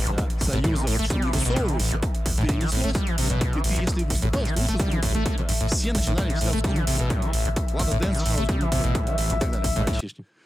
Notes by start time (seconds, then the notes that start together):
Already playing: E5
0.07 A1 A3, closed hi-hat
0.18 kick, closed hi-hat
0.30 closed hi-hat
0.41 A1, kick, open hi-hat
0.53 A1 A2, closed hi-hat
0.64 A2, kick, closed hi-hat
0.76 E3, closed hi-hat
0.87 A1 A2, open hi-hat
0.99 A1 A3, closed hi-hat
1.10 G3, kick, closed hi-hat
1.22 E3, closed hi-hat
1.33 A1 C3, kick, open hi-hat
1.45 A1 B2, closed hi-hat
1.56 kick, closed hi-hat
1.68 E3, closed hi-hat
1.79 A1, open hi-hat
1.91 A1 A3, closed hi-hat
2.03 kick, closed hi-hat
2.15 closed hi-hat
2.26 A1, kick, open hi-hat
2.38 A1 A2, closed hi-hat
2.49 A2, kick, closed hi-hat
2.61 E3, closed hi-hat
2.72 A1 A2, open hi-hat
2.84 A1 A3, closed hi-hat
2.95 G3, kick, closed hi-hat
3.07 E3, closed hi-hat
3.18 A1 C3, open hi-hat
3.30 A1 B2, closed hi-hat
3.41 kick, closed hi-hat
3.53 E3, closed hi-hat
3.64 A1, open hi-hat
3.76 A1 A3, closed hi-hat
3.87 kick, closed hi-hat
3.99 closed hi-hat
4.10 A1, kick, open hi-hat
4.22 A1 A2, closed hi-hat
4.33 A2, kick, closed hi-hat
4.45 E3, closed hi-hat
4.56 A1 A2, open hi-hat
4.68 A1 A3, closed hi-hat
4.79 G3, kick, closed hi-hat
4.91 E3, closed hi-hat
5.03 A1 A2, kick, open hi-hat
5.15 A1 A3, closed hi-hat
5.26 A3, kick, closed hi-hat
5.38 C3, closed hi-hat
5.49 A1 G2, open hi-hat
5.61 A1 A2, closed hi-hat
5.72 kick, closed hi-hat
5.84 closed hi-hat
5.95 A1, kick, open hi-hat
6.07 A1 A2, closed hi-hat
6.18 A2, kick, closed hi-hat
6.30 E3, closed hi-hat
6.41 A1 A2, open hi-hat
6.53 A1 A3, closed hi-hat
6.64 G3, kick, closed hi-hat
6.76 E3, closed hi-hat
6.87 A1 C3, open hi-hat
6.99 A1 B2, closed hi-hat
7.10 A2, kick, closed hi-hat
7.22 E3, closed hi-hat
7.33 A1, open hi-hat
7.45 A1 A3, closed hi-hat
7.56 kick, closed hi-hat
7.68 closed hi-hat
7.79 A1, kick, open hi-hat
7.91 A1 A2, closed hi-hat
8.03 A2, kick, closed hi-hat
8.15 E3, closed hi-hat
8.26 A1 A2, open hi-hat
8.38 A1 A3, closed hi-hat
8.49 G3, kick, closed hi-hat
8.61 E3, closed hi-hat
8.72 A1 C3, kick, open hi-hat
8.84 A1 B2, closed hi-hat
8.95 A2, kick, closed hi-hat
9.07 E3, closed hi-hat
9.18 A1, open hi-hat
9.30 A1 A3, closed hi-hat
9.41 kick, closed hi-hat
9.53 closed hi-hat
9.64 A1, kick, open hi-hat
9.76 A1 A2, closed hi-hat
9.87 A2, kick, closed hi-hat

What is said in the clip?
да, Союза, вот что не высовывайся, перенеслось. Да. И ты, если выступаешь, то лучше с группой. Да. Все начинали всегда с группой. Конечно. Лада Дэнс начинала с группой Да, да. и так далее. Мальчишник.